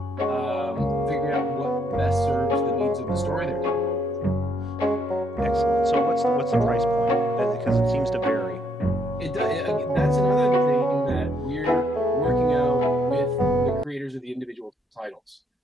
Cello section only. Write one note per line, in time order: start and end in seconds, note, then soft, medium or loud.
0.77 1.23 C#2 soft
1.93 2.38 F#2 soft
3.08 3.54 F#2 soft
4.23 4.69 F#2 medium
5.38 5.84 C#2 medium
6.53 6.98 A#2 medium
7.67 8.13 A#2 medium
8.82 9.27 F#2 medium
9.96 10.41 D2 medium
11.11 11.56 E2 medium
12.25 12.70 B2 medium
13.40 13.83 F#2 medium